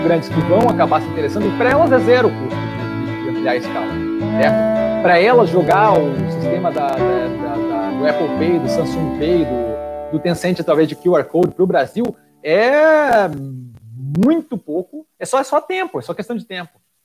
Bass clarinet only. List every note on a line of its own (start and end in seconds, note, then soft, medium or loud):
0.32 0.85 F3 loud
0.89 1.06 A2 medium
1.04 1.42 G2 medium
1.42 3.04 A2 loud
4.20 5.04 A3 loud
5.02 5.29 F#3 medium
5.31 5.61 E3 medium
5.60 5.86 D3 loud
5.87 6.13 E3 medium
6.14 6.68 E3 medium
6.99 7.20 F#4 medium
7.18 7.35 E4 medium
7.39 7.54 D4 medium
7.56 7.74 E4 medium
7.73 7.92 D4 medium
7.90 8.08 C4 medium
8.08 8.26 B3 medium
8.27 8.45 C4 medium
8.47 8.67 B3 medium
8.65 8.83 A3 medium
8.81 9.18 C4 medium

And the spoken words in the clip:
grandes que vão acabar se interessando, e para elas é zero o custo de, de, de ampliar a escala, certo? Para elas jogar o sistema da, da, da, da, do Apple Pay, do Samsung Pay, do, do Tencent, talvez de QR Code para o Brasil, é muito pouco, é só, é só tempo, é só questão de tempo.